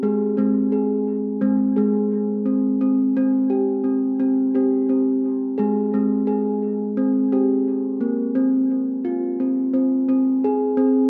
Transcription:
\new Staff \with { instrumentName = "Steel tongue drum" } { \time 4/4 \key f \dorian \tempo 4 = 86 << { aes'8 c'8 aes'4 c'8 aes'4 c'8 | c'4 g'8 c'4 g'8 c'4 | aes'8 c'8 aes'4 r8 g'4 bes8 | r4 f'8 c'4 r8 aes'8 r8 | } \\ { aes8 aes4. aes16 r16 aes4. | r8 c'4. c'16 r16 c'4. | aes8 aes4. c'16 r16 c'4. | c'2 c'8 c'8 r8 c'8 | } >> }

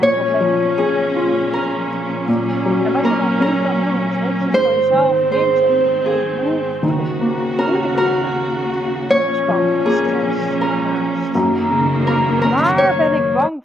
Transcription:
<<
  \new Staff \with { instrumentName = "Harp" } { \time 3/4 \key bes \minor \tempo 4 = 80 des''4 aes'4 bes'8. r16 | r4 bes'8 bes'4. | c''4 c''4 aes'8. r16 | r4 bes'8 bes'4. |
des''4 aes'4 bes'8. r16 | r4 bes'8 bes'8 des''4 | }
  \new Staff \with { instrumentName = "Felt piano" } { \time 3/4 \key bes \minor bes,8 f8 des'8 f'4. | bes,8 ges8 bes8 des'4. | aes,8 ees8 aes8 c'4. | ees8 bes8 des'8 ges'4. |
bes,8 f8 bes8 des'4. | ges,8 des8 bes8 des'4. | }
  \new Staff \with { instrumentName = "String section" } { \clef bass \time 3/4 \key bes \minor <bes, f des'>2. | <ges des'>2. | <aes, ees c'>2. | <ees, des ges'>2. |
<bes, f des'>2. | <ges, ees bes>2. | }
>>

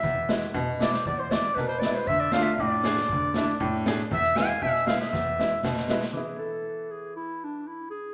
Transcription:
<<
  \new Staff \with { instrumentName = "Cor anglais" } { \time 4/4 \tempo 4 = 118 e''8 r4 d''8 d''16 c''16 d''8 b'4 | e''8 f''8 d''2~ d''8 r8 | e''8 gis''8 e''8 f''16 e''4. r8. | r1 | }
  \new Staff \with { instrumentName = "Clarinet" } { \time 4/4 e''8 r4 d''16 c''16 d''16 c''16 d''8 b'16 c''16 d''16 c''16 | e''16 d''16 f''16 e''16 d''2~ d''8 r8 | e''8 gis''16 f''16 e''8 f''16 e''4. r8. | gis'8 a'4 gis'8 e'8 d'8 e'8 gis'8 | }
  \new Staff \with { instrumentName = "Upright piano" } { \time 4/4 << { r8 <gis b e'>16 r8. <gis b e'>16 r8. <gis b e'>16 r8. <gis b e'>16 r16 | r8 <a d' f'>16 r8. <a d' gis'>16 r8. <a d' e'>16 r8. <a d' gis'>16 r16 | r8 <gis b e'>16 r8. <gis b e'>16 r8. <gis b e'>16 r8. <gis b e'>16 r16 | <e b e'>1 | } \\ { e,4 b,4 e,4 b,4 | d,4 a,4 d,4 a,4 | e,4 b,4 e,4 b,4 | r1 | } >> }
  \new DrumStaff \with { instrumentName = "Drums" } \drummode { \time 4/4 <bd sn>8 sn16 sn16 bd8 sn16 sn16 bd8 sn8 <bd sn>8 sn8 | bd8 sn8 bd8 sn16 sn16 bd8 sn16 sn16 bd8 sn8 | <bd sn>16 sn16 sn8 bd16 sn16 sn16 sn16 <bd sn>8 sn8 <bd sn>16 sn16 sn16 sn16 | r4 r4 r4 r4 | }
>>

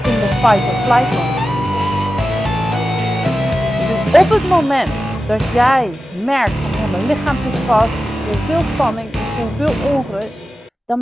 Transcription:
<<
  \new Staff \with { instrumentName = "Lead electric guitar" } { \time 4/4 \key d \mixolydian \tempo 4 = 112 d''8 fis''4. g''8 b''4. | e''8 a''8 fis''4 e''4. r8 | r1 | r1 |
r1 | }
  \new Staff \with { instrumentName = "Distorted electric guitar" } { \clef bass \time 4/4 \key d \mixolydian <g, d g>2 <g, d g>2 | <a, e a>2 <c g c'>2 | r1 | r1 |
r1 | }
  \new Staff \with { instrumentName = "Overdriven electric guitar" } { \clef bass \time 4/4 \key d \mixolydian <g, d g>4. <g, d g>4. <g, d g>4 | <a, e a>4. <a, e a>8 <c g c'>4. <c g c'>8 | <d, a, d>8 r8 <a, e a>8 <d, a,>8 <d, a, d>8 r4. | <d, a, d>8 <g, d g>4 <c g c'>4 <d, a, d>4 <g, d g>8 |
<d, a, d>8 r8 <a, e a>8 <d, a,>8 <d, a, d>8 r4. | }
  \new Staff \with { instrumentName = "Distorted electric guitar" } { \clef bass \time 4/4 \key d \mixolydian <g, d g>1 | <a, e a>2 <c g c'>2 | <d, a, d>8 r8 <a, e a>8 <d, a,>8 <d, a, d>8 r4. | <d, a, d>8 <g, d g>4 <c g c'>4 <d, a, d>4 <g, d g>8 |
<d, a, d>8 r8 <a, e a>8 <d, a,>8 <d, a, d>8 r4. | }
  \new Staff \with { instrumentName = "Picked electric bass" } { \clef bass \time 4/4 \key d \mixolydian b,,8 b,,8 b,,8 b,,8 b,,8 b,,8 fis,,8 g,,8 | a,,8 a,,8 a,,8 a,,8 c,8 c,8 c,8 e,8 | d,,8 r8 a,,8 d,,8 d,,8 r4. | d,,8 g,,4 c,4 d,,4 g,,8 |
d,,8 r8 a,,8 d,,8 d,,8 r4. | }
  \new DrumStaff \with { instrumentName = "Drums" } \drummode { \time 4/4 <cymc bd>8 <bd cymr>8 cymr8 cymr8 <cymr sn>8 cymr8 cymr16 sn16 cymr8 | <bd cymr>8 <bd cymr>8 cymr8 cymr8 <cymr sn>8 <bd cymr>8 sn8 sn16 sn16 | <cymc bd>4 <cymc bd>4 <cymc bd sn>4 cymc4 | <cymc bd>16 sn16 bd8 cymc8 bd8 <cymc sn>8 bd8 cymc8 bd8 |
<cymc bd>16 sn8. <cymc bd>4 <cymc bd sn>4 cymc4 | }
>>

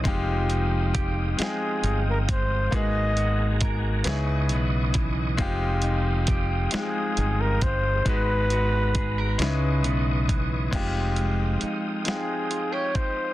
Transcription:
<<
  \new Staff \with { instrumentName = "Tonewheel organ" } { \time 6/8 \key f \minor \tempo 4. = 45 <f'' g'' ees'''>2. | <ges'' aes'' bes''>4. <ees'' des''' ees'''>4. | <f'' g'' ees'''>2. | <ges'' bes'' ces'''>4. <ees'' des''' ees'''>4. |
<f'' g'' ees'''>2. | }
  \new Staff \with { instrumentName = "Tonewheel organ" } { \clef bass \time 6/8 \key f \minor aes2.~ | aes4. ces''4. | aes2.~ | aes4. ces''4. |
aes2. | }
  \new Staff \with { instrumentName = "Flugelhorn" } { \time 6/8 \key f \minor r4. aes'8. bes'16 c''8 | ees''4 r2 | r4. aes'8. bes'16 c''8 | ces''2 r4 |
r4. aes'8. des''16 c''8 | }
  \new Staff \with { instrumentName = "Grand piano" } { \time 6/8 \key f \minor <aes c' ees' f' g'>4 r8 <aes c' ees' f' g''>4 r8 | <bes ces' ees' ges' aes'>4 r8 <ces' des' ees' fes' aes'>4 r8 | <aes c' ees' f' g'>4 r8 <aes c' ees' f' g''>4 r8 | <aes ces' ees' ges' ces''>4 r8 <aes des' ees' fes' ces''>4 r8 |
<aes c' ees' f' g'>4 r8 <aes c' ees' f' g''>4 r8 | }
  \new Staff \with { instrumentName = "Clean electric guitar" } { \time 6/8 \key f \minor f8 ees'8 g'8 aes8 ees'8 aes8 | aes8 ges'8 bes'8 des8 ces'8 fes8 | f8 ees'8 g'8 aes8 ees'8 aes8 | aes8 ges'8 aes'16 bes'16 des8 ces'8 fes8 |
f8 aes8 ees'8 aes8 f'16 g'16 ees'8 | }
  \new Staff \with { instrumentName = "Fretless electric bass" } { \clef bass \time 6/8 \key f \minor f,,4. r8 g,,4 | aes,,4. des,8 ces,4 | f,,4. r8 g,,4 | aes,,4. des,8 ces,4 |
f,,4 r2 | }
  \new DrumStaff \with { instrumentName = "Drums" } \drummode { \time 6/8 <hh bd>8 hh8 <hh bd>8 <hh sn>8 hh8 <hh bd>8 | <hh bd>8 hh8 <hh bd>8 <hh sn>8 hh8 <hh bd>8 | <hh bd>8 hh8 <hh bd>8 <hh sn>8 hh8 <hh bd>8 | <hh bd>8 hh8 <hh bd>8 <hh sn>8 hh8 <hh bd>8 |
<cymc hh bd>8 hh8 hh8 <hh sn>8 hh8 <hh bd>8 | }
>>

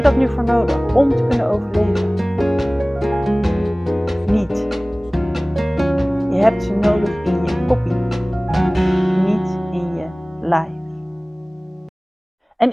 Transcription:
<<
  \new Staff \with { instrumentName = "Grand piano" } { \time 4/4 \key ees \minor \tempo 4 = 141 << { aes'4. ees'16 aes'16 bes'2~ | bes'4 r4. des''16 f''16 aes''4~ | aes''4 r2. | r4 des''2.~ |
des''16 r2. r16 f''16 aes''16~ | aes''8. r2. r16 | r1 | } \\ { r1 | r1 | r1 | r1 |
r1 | ges''8 ges'2.~ ges'8~ | ges'1 | } >> }
  \new Staff \with { instrumentName = "Nylon-string guitar" } { \time 4/4 \key ees \minor << { <ces' f' bes'>4 <ces' f' bes'>4 r8 <ces' f' bes'>4. | <bes f' aes'>4 r8 <bes f' aes'>4. <bes f' aes'>4 | <ces' ees' aes'>8 r8 <ces' ees' aes'>4 <aes ces' d'>8 <aes ces' d'>4. | <ges des' f'>4 r8 <ges des' f'>4. <ges des' f'>4 |
<ges des' f'>8 r8 <ges des' f'>4 r8 <ges des' f'>4. | <ees ges des' f'>8 <ees ges des' f'>2.~ <ees ges des' f'>8~ | <ees ges des' f'>1 | } \\ { des2 aes,2 | ges2 des2 | f2 bes,2 | ees2 bes,2 |
ees2 bes,2 | r1 | r1 | } >> }
  \new Staff \with { instrumentName = "Nylon-string guitar" } { \time 4/4 \key ees \minor bes8 r2. r8 | r4 bes8 des'4 r8 bes8 aes8~ | aes8 r2. r8 | r4 bes8 des'4. bes4 |
aes8 bes4 ces'2 r8 | ges8 ges2.~ ges8~ | ges1 | }
  \new Staff \with { instrumentName = "Upright bass" } { \clef bass \time 4/4 \key ees \minor des,2 aes,,8 ces8 bes,8 aes,8 | ges,2 des,2 | f,2 bes,,2 | ees,2 bes,,2 |
ees,2 bes,,2 | ees,8 ees,2.~ ees,8~ | ees,1 | }
  \new DrumStaff \with { instrumentName = "Drums" } \drummode { \time 4/4 <hh bd ss>8 hh8 hh8 <hh bd ss>8 <hh bd>8 hh8 <hh ss>8 <hh bd>8 | <hh bd>8 <hh ss>8 hh8 <hh bd>8 <hh bd ss>8 hh8 hh8 <hh bd>8 | <hh bd ss>8 hh8 hh8 <hh bd ss>8 <hh bd>8 hh8 <hh ss>8 <hh bd>8 | <hh bd>8 <hh ss>8 hh8 <hh bd>8 <hh bd ss>8 hh8 hh8 <hh bd>8 |
<hh bd ss>8 hh8 hh8 <hh bd ss>8 <hh bd>8 hh8 <hh ss>8 <hh bd>8 | <bd sn>8 <cymc bd>8 r4 r4 r4 | r4 r4 r4 r4 | }
>>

